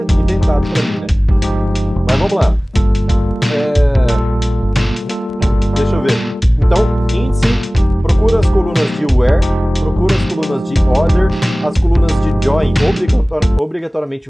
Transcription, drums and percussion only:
0.09 kick loud
0.09 closed hi-hat loud
0.28 closed hi-hat medium
0.43 kick medium
0.43 closed hi-hat medium
0.63 snare soft
0.75 snare loud
0.75 snare medium
0.75 closed hi-hat loud
1.09 kick medium
1.09 closed hi-hat medium
1.29 kick loud
1.42 closed hi-hat loud
1.75 closed hi-hat medium
2.09 snare loud
2.09 closed hi-hat medium
2.30 closed hi-hat medium
2.41 kick medium
2.41 closed hi-hat medium
2.75 kick loud
2.75 closed hi-hat loud
2.95 closed hi-hat medium
3.09 kick medium
3.09 closed hi-hat medium
3.42 snare loud
3.42 snare medium
3.42 closed hi-hat loud
3.75 kick medium
3.75 closed hi-hat medium
3.95 kick loud
4.09 closed hi-hat loud
4.42 closed hi-hat medium
4.76 snare loud
4.76 closed hi-hat medium
4.96 closed hi-hat medium
5.09 closed hi-hat medium
5.42 kick loud
5.42 closed hi-hat medium
5.62 closed hi-hat medium
5.76 closed hi-hat medium
6.09 snare loud
6.09 snare medium
6.09 closed hi-hat loud
6.42 kick medium
6.42 closed hi-hat medium
6.62 kick medium
6.76 closed hi-hat loud
7.09 closed hi-hat medium
7.43 snare loud
7.43 closed hi-hat medium
7.63 closed hi-hat medium
7.75 kick medium
7.75 closed hi-hat medium
8.09 kick loud
8.09 closed hi-hat medium
8.28 closed hi-hat medium
8.43 kick medium
8.43 closed hi-hat medium
8.76 snare loud
8.76 snare medium
8.76 closed hi-hat loud
9.09 kick medium
9.09 closed hi-hat medium
9.29 kick loud
9.42 closed hi-hat loud
9.75 closed hi-hat medium
10.09 snare loud
10.09 snare medium
10.09 closed hi-hat medium
10.30 closed hi-hat medium
10.43 closed hi-hat medium
10.76 kick loud
10.76 closed hi-hat loud
10.95 closed hi-hat medium
11.09 kick medium
11.09 closed hi-hat medium
11.30 snare soft
11.42 snare loud
11.42 snare medium
11.42 closed hi-hat loud
11.75 kick medium
11.75 closed hi-hat medium
11.95 kick medium
12.09 closed hi-hat loud
12.42 closed hi-hat medium
12.76 snare loud
12.76 snare medium
12.76 closed hi-hat medium
12.96 closed hi-hat medium
13.08 kick medium
13.08 closed hi-hat medium
13.42 kick loud
13.42 closed hi-hat medium

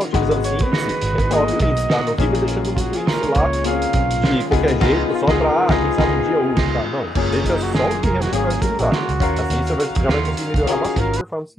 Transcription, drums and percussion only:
0.01 closed hi-hat soft
0.14 kick medium
0.14 closed hi-hat medium
0.31 closed hi-hat soft
0.44 closed hi-hat medium
0.59 kick medium
0.59 closed hi-hat medium
0.73 snare loud
0.89 closed hi-hat soft
1.01 closed hi-hat medium
1.18 kick medium
1.18 closed hi-hat soft
1.31 closed hi-hat medium
1.48 closed hi-hat soft
1.60 kick medium
1.60 closed hi-hat medium
1.77 closed hi-hat medium
1.90 snare loud
2.07 closed hi-hat soft
2.18 kick loud
2.18 closed hi-hat medium
2.35 closed hi-hat soft
2.48 closed hi-hat medium
2.65 closed hi-hat soft
2.77 kick medium
2.77 closed hi-hat medium
2.93 closed hi-hat soft
3.07 snare loud
3.23 closed hi-hat soft
3.35 kick medium
3.35 closed hi-hat medium
3.53 closed hi-hat medium
3.64 closed hi-hat medium
3.82 closed hi-hat soft
3.93 kick medium
3.93 closed hi-hat medium
4.11 closed hi-hat medium
4.24 snare loud
4.40 closed hi-hat soft
4.52 kick loud
4.52 closed hi-hat medium
4.68 closed hi-hat medium
4.81 kick loud
4.81 snare loud
4.81 crash medium
5.28 kick loud
5.28 snare loud
5.69 kick loud
5.69 snare loud
5.98 kick loud
5.98 snare loud
6.57 kick medium
6.57 snare loud
6.57 crash medium
7.15 kick loud
7.15 crash medium
7.32 closed hi-hat soft
7.44 kick medium
7.44 closed hi-hat medium
7.61 closed hi-hat soft
7.75 snare loud
7.91 closed hi-hat soft
8.03 kick medium
8.03 closed hi-hat medium
8.21 snare soft
8.21 closed hi-hat medium
8.33 closed hi-hat medium
8.50 closed hi-hat soft
8.62 kick medium
8.62 closed hi-hat medium
8.79 closed hi-hat medium
8.92 snare loud
9.09 closed hi-hat soft
9.20 kick loud
9.20 closed hi-hat medium
9.36 closed hi-hat soft
9.50 closed hi-hat medium
9.67 closed hi-hat soft
9.80 closed hi-hat medium
9.95 kick medium
9.95 closed hi-hat soft
10.09 snare loud
10.25 closed hi-hat soft
10.37 closed hi-hat medium
10.54 kick medium
10.54 closed hi-hat soft
10.67 closed hi-hat medium
10.84 closed hi-hat soft
10.96 kick medium
10.96 closed hi-hat medium
11.14 closed hi-hat medium

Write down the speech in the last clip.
utilizando esse índice, remove o índice, tá? Não fica deixando muito índice lá de qualquer jeito só para, ah, quem sabe um dia usa, tá? Não, deixa só o que realmente vai utilizar. Assim você já vai conseguir melhorar bastante a performance